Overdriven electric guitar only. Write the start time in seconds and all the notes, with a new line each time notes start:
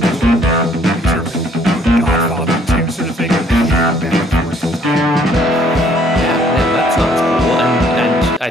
0.03 G2
0.12 muted overdriven electric guitar stroke
0.22 A#2
0.33 E2
0.43 E2
0.64 E2
0.74 E2
0.84 G2
0.95 muted overdriven electric guitar stroke
1.05 E2
1.15 E2
1.27 muted overdriven electric guitar stroke
1.35 E2
1.46 muted overdriven electric guitar stroke
1.55 E2
1.66 G2
1.76 muted overdriven electric guitar stroke
1.86 A#2
1.97 E2
2.06 E2
2.28 E2
2.38 E2
2.48 G2
2.57 muted overdriven electric guitar stroke
2.69 E2
2.78 E2
2.89 muted overdriven electric guitar stroke
3.00 E2
3.10 muted overdriven electric guitar stroke
3.20 E2
3.30 G2
3.40 muted overdriven electric guitar stroke
3.51 A#2
3.62 E2
3.71 E2
3.92 E2
4.02 E2
4.12 G2
4.23 muted overdriven electric guitar stroke
4.32 E2
4.42 E2
4.52 muted overdriven electric guitar stroke
4.63 E2
4.74 muted overdriven electric guitar stroke
4.85 D3
5.24 G2
5.32 E2 B2 E3 G#3 B3
5.36 E4
5.74 E3 G#3 B3 E4
6.15 E2 B2 E3 G#3 B3 E4
6.36 E3 G#3 B3 E4
6.55 E3 G#3 B3 E4
6.76 E3 G#3 B3 E4
6.96 E2 B2 E3 G#3 B3 E4
7.37 E3 G#3 B3 E4
7.78 E2 B2 E3 G#3 B3 E4
8.00 E3 G#3 B3 E4
8.22 E3 G#3 B3 E4